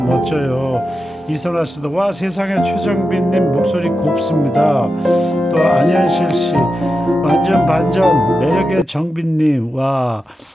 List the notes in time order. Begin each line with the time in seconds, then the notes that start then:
Already playing: C2 A#2 C3 G3 G4 E5 G5
0.07 F2 C3 G#3 F4 G5
0.74 F5
2.56 F2 F5
2.83 C3 G#3 F4
3.07 C3 G#3 F4
3.33 C3 G#3 F4 C#5
3.58 G2 C5
3.83 G3 A#3 E4
4.07 G3 A#3 E4 E5
4.32 G3 A#3 E4
4.55 G#2 F5
4.81 F3 C4 F4
5.05 F3 C4 F4 C5
5.31 F3 C4 F4
5.57 G#2 D#5
5.69 F5
5.83 F3 C4 F4
5.95 G5
6.06 F3 C4 F4 G#5
6.32 F3 C4 F4
6.55 A#1 A#5
6.80 F3 C#4 F4
7.06 F3 C#4 F4
7.29 F3 C#4 F4 G5
7.53 C2 F5
7.79 F3 D#4 A4
8.02 F3 D#4 A4 A5
8.27 F3 D#4 A4
8.51 C#2 A#5
8.76 F3 C#4 A#4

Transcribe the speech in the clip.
멋져요. 이선아 씨도, 와, 세상에 최정빈님 목소리 곱습니다. 또 안현실 씨, 완전 반전, 매력의 정빈님, 와,